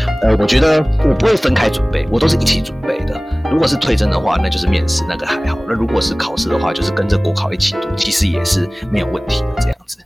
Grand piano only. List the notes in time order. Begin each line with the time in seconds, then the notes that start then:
Already playing: C4 D#4 G4 G#4
0.08 F5
0.39 C4 D#4 G4 G#4
0.70 F5
0.99 C4 D#4 G4 A#4 D#5
1.61 C4 D#4 G4 G#4
2.21 C4 D#4 G4 A#4
2.25 D#5
2.83 D4 D#4 G4 A#4 D5
3.15 F5
3.44 D4 D#4 G4 A#4 G5
3.76 F5
4.05 C4 D#4 G4 A#4 D#5
4.39 G5
4.67 C#4 F4 G#4 C5 G#5
4.99 A#5
5.28 C#4 F4 G#4 D#5 G#5
5.88 C#4 F4 G#4 A#4
6.50 C#4 F4 G#4 C5
6.81 E4 F4 A4 C5
7.10 C5
7.72 E4 F4 A4 B4 E5
8.34 E4 F4 A4 D5
8.94 E4 F4 A4 C5 D#5
9.28 D#4 G4 G#4 C5
9.57 F5